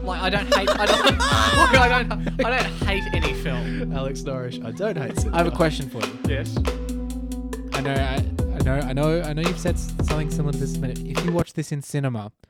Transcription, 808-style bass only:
0.00 0.95 A1 loud
1.10 1.31 A1 loud
1.32 1.52 E2 loud
1.53 1.74 A1 loud
1.74 2.78 E1 loud
2.82 3.12 E1 loud
3.14 4.28 E1 loud
5.17 5.79 A1 loud
6.25 6.55 A2 loud
6.57 7.81 A1 loud
7.96 8.17 A1 loud
8.17 8.38 E2 loud
8.39 8.59 A1 loud
8.60 9.63 E1 loud
9.67 9.98 E1 loud
9.99 11.24 E1 loud

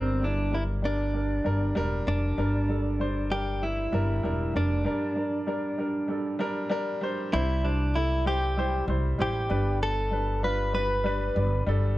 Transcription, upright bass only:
0.00 1.42 G1 medium
1.46 1.75 G1 medium
1.77 2.06 E1 medium
2.07 2.36 F1 medium
2.38 3.89 G1 medium
3.93 4.22 G1 medium
4.25 4.53 E1 medium
4.56 4.84 F1 medium
7.34 8.84 C2 medium
8.88 9.17 C2 loud
9.19 9.48 A1 medium
9.50 11.32 G1 medium
11.36 11.65 G1 medium
11.67 11.96 G1 medium

